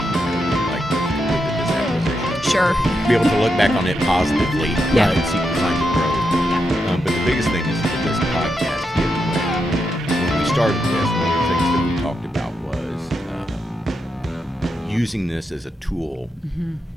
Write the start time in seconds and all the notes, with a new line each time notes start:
Already playing: A1
0.00 E5
0.11 F2 F3 C4 F4 C5, snare, ride, tambourine
0.16 F4
0.26 A4
0.33 ride
0.41 E5
0.49 A1 A2 E3 A3 C4 E4 A4, kick, snare, ride
0.55 C5
0.67 A4, muted distorted electric guitar stroke
0.72 muted fingered electric bass stroke, ride
0.81 E5
0.87 F2 C4 E4 A4
0.91 F3 C4 F4 C5, snare, ride, tambourine
1.06 D3 A4
1.10 D2 A3 D4, kick, ride
1.19 E4
1.25 C4 E4 A4, ride
1.29 muted distorted electric guitar stroke, muted fingered electric bass stroke, kick, snare
1.47 A1 A2 E3, ride
1.66 C2 C3 G3 C4 E4 G4, snare, ride, tambourine
1.86 A1 A2 E3, ride
2.04 B1 B2 F#3 B3 C4 E4 A4, kick, snare, ride
2.24 D5, ride
2.45 C4 E4 A4 C5, snare, ride, tambourine
2.66 ride
2.83 A1 A2 E3 A3 C4 E4 A4, kick, snare, ride
3.04 A1 A2 E3 F4, ride
3.21 F2 F3 C4 F4 C5, ride, tambourine
3.26 F4, snare
3.44 ride
3.60 A1 A2 E3 A3 C4 E4 A4, kick, snare, ride
3.78 muted distorted electric guitar stroke, muted fingered electric bass stroke, ride
3.99 F2 F3 C4 E4 F4 A4 C6, snare, ride, tambourine
4.18 D2 D3 A3 D4, kick, ride
4.25 A5
4.35 C4 E4 A4 C6, muted distorted electric guitar stroke, muted fingered electric bass stroke, ride
4.39 kick, snare
4.52 A5
4.59 A1 A2 E3, ride
4.64 G5
4.75 C2 C3 G3 C4 E4 A4 A5, snare, ride, tambourine
4.89 G5
4.97 A1 A2 E3, ride
5.01 E5
5.11 G5
5.15 E2 E3 B3 E4, kick, snare, ride
5.19 B4
5.28 E5
5.37 ride
5.44 D5
5.51 F2 F3 C4 F4 C5, tambourine
5.55 E5, snare, ride
5.65 D5
5.76 ride
5.81 C5
5.89 A2 E3 A3 C4 E4 A4
5.94 A1, kick, snare, crash
6.12 A1 A2 E3, ride
6.31 F2 F3 C4 F4, snare, ride, tambourine
6.35 C5
6.51 ride
6.69 A1 A2 E3 A3 E4 A4, kick, snare, ride
6.73 C4
6.88 muted distorted electric guitar stroke, muted fingered electric bass stroke, ride
7.07 F2 F3 C4 F4 C6, snare, ride, tambourine
7.12 E4 A4
7.27 D2 D3 A3 D4, kick, ride
7.33 A5
7.44 C4 E4 B4 C6, muted fingered electric bass stroke, muted distorted electric guitar stroke, kick, snare, ride
7.60 A5
7.64 A1 A2 E3, ride
7.71 G5
7.82 C2 C3 G3 C4 E4 A4, snare, ride, tambourine
7.86 A5
7.96 G5
8.03 A1 A2 E3, ride
8.07 E5
8.20 B1 B2 F#3 B3 C4 E4 A4 G5, kick, snare, ride
8.32 E5
8.41 D5, ride
8.57 E5, ride, tambourine
8.61 C4 E4 A4, snare
8.69 D5
8.78 ride
8.83 A4
8.96 A1 A2 E3 A3 C4 E4 A4, kick, snare, ride
9.15 A1 A2 E3, ride
9.33 F2 F3 C4 F4, snare, ride, tambourine
9.37 C4 C5
9.54 ride
9.69 A1 A2 E3 A3, kick, ride
9.74 C4 E4 A4, snare
9.89 muted distorted electric guitar stroke, muted fingered electric bass stroke, ride
10.08 F2 F3 C4 F4 A5, snare, ride, tambourine
10.12 C4 E4 A4
10.27 D2 D3 A3 D4, kick, ride
10.31 E5
10.47 C4 E4 D5, muted fingered electric bass stroke, muted distorted electric guitar stroke, snare
10.52 A4
10.66 A1 A2 E3, snare
10.83 C2 C3 G3 C4 E4 A4, high tom, tambourine
11.02 A1 A2 E3 B4, high tom
11.21 E2 E3 B3 E4 B4, mid tom
11.41 mid tom
11.58 F2 F3 C4 F4 C5 C6, floor tom, tambourine
11.78 floor tom
11.97 A1, kick, open hi-hat
12.34 A1, kick, snare, open hi-hat
12.73 E2, kick, open hi-hat
13.10 G2, kick, snare, open hi-hat
13.48 A1, kick, open hi-hat
13.86 C2, kick, snare, open hi-hat
14.24 E2, kick, open hi-hat
14.44 C2
14.62 E2, kick, snare, open hi-hat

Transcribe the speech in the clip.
you know, we'd like to have completed this acquisition and be, Sure. able, to, be able to look back on it positively Yeah. and see signs of growth. Yeah. Um, but the biggest thing is for this podcast to get when when we started this, one of the things that we talked about was um, using this as a tool Mm-hmm.